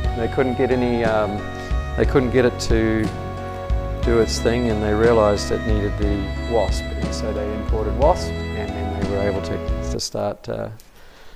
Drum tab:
CC |x-----|------|------|------|
RD |-xxxxx|xxxxxx|xxxxxx|xxxxxx|
SD |---o--|---o--|---o--|---o--|
BD |o----o|o-o--o|o----o|o-o--o|

CC |------|
RD |xxxxxx|
SD |---o--|
BD |o----o|